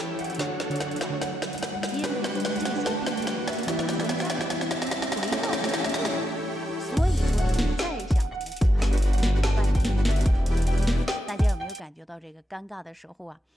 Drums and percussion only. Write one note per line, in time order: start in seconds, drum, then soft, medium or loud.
0.19 closed hi-hat soft
0.24 closed hi-hat medium
0.30 closed hi-hat soft
0.35 closed hi-hat medium
0.39 snare medium
0.39 closed hi-hat medium
0.60 snare medium
0.60 closed hi-hat medium
0.71 closed hi-hat soft
0.76 closed hi-hat medium
0.80 snare medium
0.80 closed hi-hat medium
0.91 closed hi-hat soft
0.96 closed hi-hat medium
1.01 snare medium
1.01 closed hi-hat medium
1.22 snare medium
1.22 closed hi-hat medium
1.42 snare medium
1.42 closed hi-hat medium
1.53 closed hi-hat soft
1.58 closed hi-hat medium
1.63 snare medium
1.63 closed hi-hat medium
1.83 snare medium
1.83 closed hi-hat soft
1.89 closed hi-hat medium
1.94 closed hi-hat soft
1.99 closed hi-hat medium
2.04 snare medium
2.04 closed hi-hat medium
2.24 snare medium
2.24 closed hi-hat medium
2.35 closed hi-hat soft
2.40 closed hi-hat medium
2.45 snare medium
2.45 closed hi-hat medium
2.56 closed hi-hat soft
2.61 closed hi-hat medium
2.65 snare medium
2.65 closed hi-hat medium
2.86 snare medium
2.86 closed hi-hat medium
3.06 snare medium
3.06 closed hi-hat medium
3.17 closed hi-hat medium
3.22 closed hi-hat medium
3.27 snare medium
3.27 closed hi-hat medium
3.48 snare medium
3.48 closed hi-hat soft
3.53 closed hi-hat medium
3.59 closed hi-hat soft
3.63 closed hi-hat medium
3.68 snare medium
3.68 closed hi-hat medium
3.79 snare medium
3.89 snare medium
3.89 closed hi-hat medium
4.00 snare medium
4.00 closed hi-hat soft
4.04 closed hi-hat medium
4.09 snare medium
4.09 closed hi-hat medium
4.20 snare medium
4.20 closed hi-hat medium
4.25 closed hi-hat medium
4.30 snare loud
4.30 closed hi-hat medium
4.41 snare medium
4.50 snare medium
4.50 closed hi-hat medium
4.61 snare medium
4.71 snare medium
4.71 closed hi-hat medium
4.82 snare medium
4.82 closed hi-hat medium
4.87 closed hi-hat medium
4.91 snare loud
4.91 closed hi-hat medium
5.02 snare medium
5.12 snare loud
5.12 closed hi-hat medium
5.17 closed hi-hat medium
5.23 snare medium
5.23 closed hi-hat soft
5.28 closed hi-hat medium
5.32 snare loud
5.32 closed hi-hat medium
5.43 snare medium
5.53 snare loud
5.53 closed hi-hat medium
5.64 snare medium
5.64 closed hi-hat medium
5.69 closed hi-hat medium
5.74 snare loud
5.74 closed hi-hat medium
5.85 snare medium
5.85 closed hi-hat medium
5.89 closed hi-hat medium
5.94 snare loud
6.05 snare loud
6.97 kick loud
6.97 closed hi-hat medium
6.97 crash loud
7.17 closed hi-hat medium
7.28 closed hi-hat soft
7.33 closed hi-hat medium
7.38 closed hi-hat medium
7.49 closed hi-hat medium
7.54 closed hi-hat medium
7.59 snare medium
7.79 snare loud
7.79 closed hi-hat medium
8.00 closed hi-hat medium
8.11 kick loud
8.11 closed hi-hat medium
8.15 closed hi-hat medium
8.20 closed hi-hat medium
8.41 closed hi-hat medium
8.46 closed hi-hat medium
8.52 closed hi-hat soft
8.57 closed hi-hat medium
8.61 kick loud
8.61 closed hi-hat medium
8.82 snare medium
8.82 closed hi-hat medium
8.93 closed hi-hat medium
8.98 closed hi-hat medium
9.02 closed hi-hat medium
9.13 closed hi-hat medium
9.18 closed hi-hat medium
9.23 snare medium
9.23 closed hi-hat medium
9.43 snare loud
9.43 closed hi-hat medium
9.64 closed hi-hat medium
9.75 kick medium
9.75 closed hi-hat medium
9.80 closed hi-hat medium
9.85 snare medium
9.85 closed hi-hat medium
10.05 snare medium
10.05 closed hi-hat medium
10.11 closed hi-hat medium
10.16 closed hi-hat soft
10.21 closed hi-hat medium
10.26 kick loud
10.26 closed hi-hat medium
10.46 closed hi-hat medium
10.57 closed hi-hat soft
10.62 closed hi-hat medium
10.67 closed hi-hat medium
10.78 closed hi-hat soft
10.83 closed hi-hat medium
10.87 snare medium
10.87 closed hi-hat medium
11.08 snare loud
11.08 closed hi-hat medium
11.28 closed hi-hat medium
11.39 kick loud
11.39 closed hi-hat soft
11.44 closed hi-hat medium
11.49 closed hi-hat medium
11.70 closed hi-hat soft
11.75 closed hi-hat medium